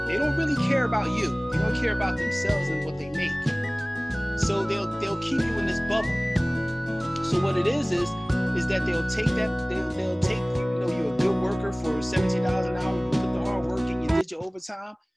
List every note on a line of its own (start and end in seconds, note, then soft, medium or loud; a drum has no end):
0.00 0.20 A#1 medium
0.00 0.59 F#6 medium
0.06 0.22 C#4 soft
0.06 0.22 F#4 soft
0.06 0.23 A#4 soft
0.22 0.54 C#2 medium
0.22 0.55 A#3 medium
0.22 0.56 C#4 soft
0.22 0.56 F#4 medium
0.22 0.56 A#4 medium
0.56 1.49 B1 medium
0.56 0.72 B2 medium
0.56 0.72 D#3 medium
0.56 0.72 F#3 medium
0.56 0.72 B3 medium
0.56 0.72 D#4 medium
0.56 0.70 B4 medium
0.56 0.69 D6 medium
0.69 1.04 B3 soft
0.69 1.03 D#4 soft
0.69 1.03 B4 soft
0.69 1.53 D#6 medium
0.74 1.05 F#3 soft
1.04 1.19 F#3 soft
1.04 1.19 B3 soft
1.04 1.20 D#4 soft
1.04 1.20 B4 soft
1.20 1.52 F#3 medium
1.20 1.52 B3 medium
1.20 1.53 D#4 soft
1.20 1.52 B4 medium
1.51 2.13 B1 medium
1.51 1.69 B2 medium
1.51 1.69 D#3 medium
1.51 1.69 F#3 medium
1.51 1.69 B3 medium
1.51 1.69 D#4 medium
1.51 1.68 B4 medium
1.51 2.17 F#6 medium
1.69 2.02 F#3 soft
1.69 2.02 B3 soft
1.69 2.01 D#4 soft
1.69 2.00 B4 soft
2.01 2.15 F#3 soft
2.01 2.16 B3 soft
2.01 2.17 D#4 soft
2.01 2.17 B4 soft
2.17 2.48 F#2 medium
2.17 2.49 F#3 medium
2.17 2.50 B3 medium
2.17 2.50 D#4 soft
2.17 2.50 B4 medium
2.17 2.83 B6 medium
2.49 3.42 F#1 medium
2.49 2.66 F#3 medium
2.49 2.66 C#4 medium
2.49 2.66 F#4 medium
2.49 2.65 A4 medium
2.49 kick medium
2.49 closed hi-hat medium
2.66 2.99 C#4 soft
2.66 2.98 F#4 soft
2.66 2.97 A4 soft
2.82 closed hi-hat soft
2.99 3.14 C#4 soft
2.99 3.14 F#4 soft
2.99 3.14 A4 soft
3.14 3.46 F#3 medium
3.14 3.47 C#4 medium
3.14 3.47 F#4 soft
3.14 3.47 A4 soft
3.14 3.45 A6 medium
3.14 closed hi-hat soft
3.46 4.07 G#1 medium
3.46 3.63 G#3 medium
3.46 3.63 B3 medium
3.46 3.63 E4 medium
3.46 3.62 G#4 medium
3.46 3.65 G#6 medium
3.46 snare medium
3.46 closed hi-hat medium
3.63 3.96 B3 soft
3.63 3.95 E4 soft
3.63 3.94 G#4 medium
3.63 3.70 B6 medium
3.69 3.82 G#6 medium
3.79 3.87 G6 medium
3.79 closed hi-hat soft
3.86 4.11 G#6 medium
3.95 4.11 B3 soft
3.95 4.11 E4 soft
3.95 4.11 G#4 soft
4.10 4.41 B1 medium
4.10 4.43 G#3 medium
4.10 4.43 B3 medium
4.10 4.44 E4 medium
4.10 4.15 G#6 medium
4.10 closed hi-hat soft
4.14 4.44 G#4 medium
4.14 4.45 F#6 medium
4.42 5.35 A1 medium
4.42 4.59 A2 medium
4.42 4.59 E3 medium
4.42 4.60 A3 medium
4.42 4.60 C#4 medium
4.42 4.58 E4 medium
4.42 4.61 E6 medium
4.42 kick medium
4.42 closed hi-hat medium
4.59 4.92 A3 soft
4.59 4.91 C#4 soft
4.59 4.90 E4 medium
4.59 4.66 F#6 medium
4.65 4.78 E6 medium
4.74 4.83 D#6 medium
4.74 closed hi-hat soft
4.82 5.31 E6 medium
4.91 5.08 A3 soft
4.91 5.08 C#4 soft
4.91 5.07 E4 medium
5.07 5.40 E3 medium
5.07 5.41 A3 medium
5.07 5.41 C#4 medium
5.07 5.41 E4 medium
5.07 closed hi-hat soft
5.32 5.42 F#6 medium
5.38 6.01 E1 medium
5.38 5.57 E2 medium
5.38 5.57 B2 medium
5.38 5.57 E3 medium
5.38 5.57 G#3 medium
5.38 5.56 B3 medium
5.38 6.07 G#6 medium
5.38 snare medium
5.38 closed hi-hat medium
5.43 5.56 E4 medium
5.57 5.90 E3 soft
5.57 5.89 G#3 soft
5.57 5.89 B3 medium
5.57 5.89 E4 medium
5.71 closed hi-hat soft
5.90 6.05 E3 soft
5.90 6.05 G#3 soft
5.90 6.06 B3 soft
5.90 6.05 E4 soft
6.03 6.35 B1 medium
6.03 6.36 E3 soft
6.03 6.38 G#3 medium
6.03 6.38 B3 medium
6.03 6.39 B6 medium
6.03 closed hi-hat soft
6.08 6.37 E4 medium
6.36 7.29 E1 loud
6.36 6.53 E2 medium
6.36 6.53 B2 medium
6.36 6.53 E3 medium
6.36 6.53 A3 medium
6.36 6.53 C#4 medium
6.36 6.54 E4 medium
6.36 7.03 F#6 medium
6.36 kick medium
6.36 closed hi-hat medium
6.55 6.87 E3 soft
6.55 6.86 A3 soft
6.55 6.86 C#4 soft
6.55 6.85 E4 soft
6.68 closed hi-hat soft
6.86 7.01 E3 soft
6.86 7.02 A3 soft
6.86 7.02 C#4 soft
6.86 7.02 E4 soft
7.00 7.34 E3 medium
7.00 7.34 A3 medium
7.00 7.35 C#4 medium
7.00 7.32 E6 medium
7.00 closed hi-hat medium
7.05 7.35 E4 medium
7.32 7.94 F#1 medium
7.32 7.50 F#2 medium
7.32 7.50 C#3 medium
7.32 7.50 F#3 medium
7.32 7.51 A3 medium
7.32 7.51 C#4 medium
7.32 7.68 D#6 medium
7.32 snare medium
7.32 closed hi-hat medium
7.36 7.50 F#4 medium
7.51 7.83 F#3 soft
7.51 7.83 A3 soft
7.51 7.83 C#4 medium
7.51 7.82 F#4 medium
7.65 closed hi-hat soft
7.83 7.98 F#3 soft
7.83 7.99 A3 soft
7.83 7.99 C#4 soft
7.83 7.98 F#4 medium
7.97 8.28 A1 medium
7.97 8.30 F#3 medium
7.97 8.31 A3 medium
7.97 8.31 C#4 medium
7.97 8.02 D#6 medium
7.97 closed hi-hat soft
8.01 8.31 F#4 medium
8.01 8.31 C#6 medium
8.29 9.22 B1 loud
8.29 8.46 B2 medium
8.29 8.47 F#3 medium
8.29 8.47 B3 medium
8.29 8.46 D#4 medium
8.29 8.45 F#4 medium
8.29 9.91 F#6 medium
8.29 kick loud
8.29 closed hi-hat medium
8.47 8.80 B3 soft
8.47 8.79 D#4 soft
8.47 8.78 F#4 medium
8.62 closed hi-hat soft
8.80 8.95 B3 soft
8.80 8.95 D#4 soft
8.80 8.95 F#4 soft
8.94 9.27 F#3 medium
8.94 9.28 B3 medium
8.94 9.28 D#4 medium
8.94 9.28 F#4 medium
8.94 closed hi-hat medium
9.26 9.88 B1 medium
9.26 9.43 B2 medium
9.26 9.44 F#3 medium
9.26 9.44 B3 medium
9.26 9.44 D#4 medium
9.26 9.43 F#4 medium
9.26 kick medium
9.26 snare medium
9.26 closed hi-hat medium
9.45 9.76 B3 medium
9.45 9.75 D#4 medium
9.45 9.74 F#4 medium
9.59 closed hi-hat soft
9.75 9.92 B3 soft
9.75 9.92 D#4 medium
9.75 9.91 F#4 medium
9.90 10.21 F#2 medium
9.90 10.24 F#3 medium
9.90 10.23 B3 medium
9.90 closed hi-hat soft
9.94 10.24 D#4 medium
9.94 10.25 F#4 medium
10.22 11.16 B1 medium
10.22 10.88 B2 medium
10.22 11.19 F#3 medium
10.22 10.87 F#3 medium
10.22 10.89 B3 medium
10.22 10.88 D#4 medium
10.22 kick medium
10.22 closed hi-hat medium
10.26 10.89 F#4 medium
10.55 11.84 B3 medium
10.55 kick medium
10.55 closed hi-hat soft
10.88 11.20 F#3 medium
10.88 11.19 B3 medium
10.88 11.51 D#4 medium
10.88 11.19 D#4 medium
10.88 11.19 F#4 medium
10.88 closed hi-hat medium
11.19 12.12 B1 medium
11.19 11.85 B2 medium
11.19 12.16 F#3 medium
11.19 11.85 F#3 medium
11.19 11.86 B3 medium
11.19 11.84 D#4 medium
11.19 11.83 F#4 medium
11.19 snare medium
11.19 closed hi-hat medium
11.51 12.81 D#4 medium
11.51 closed hi-hat soft
11.84 12.48 B3 medium
11.84 12.16 B3 soft
11.84 12.16 D#4 medium
11.84 12.16 F#4 medium
11.84 closed hi-hat soft
12.16 13.09 B1 medium
12.16 12.81 B2 medium
12.16 12.79 F#3 medium
12.16 13.12 F#3 medium
12.16 12.80 B3 medium
12.16 12.81 D#4 medium
12.16 12.81 F#4 loud
12.16 kick loud
12.16 closed hi-hat medium
12.49 13.77 B3 medium
12.49 kick soft
12.49 closed hi-hat soft
12.80 13.13 F#3 medium
12.80 13.13 B3 medium
12.80 13.12 D#4 medium
12.80 13.44 D#4 medium
12.80 13.12 F#4 medium
12.80 closed hi-hat medium
13.12 14.05 B1 medium
13.12 13.78 B2 medium
13.12 14.16 F#3 medium
13.12 13.78 F#3 medium
13.12 13.78 B3 medium
13.12 13.77 D#4 medium
13.12 13.76 F#4 medium
13.12 snare medium
13.12 closed hi-hat medium
13.45 14.16 D#4 medium
13.45 closed hi-hat medium
13.77 14.16 B3 medium
13.77 14.09 B3 soft
13.77 14.10 D#4 soft
13.77 14.09 F#4 medium
13.77 closed hi-hat medium
14.09 14.21 E2 medium
14.09 14.21 B2 medium
14.09 14.21 E3 medium
14.09 14.21 G#3 medium
14.09 14.21 B3 medium
14.09 14.21 E4 loud
14.09 14.21 G#4 medium
14.09 14.21 B5 medium
14.09 kick loud
14.09 ride medium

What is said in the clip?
They don't really care about you. They're going to care about themselves and what they make. So they'll they'll keep you in this bubble. So what it is is is that they'll take that they'll they'll take you, you know, you're a good worker for $17 an hour, you put the hard work in, you did your overtime.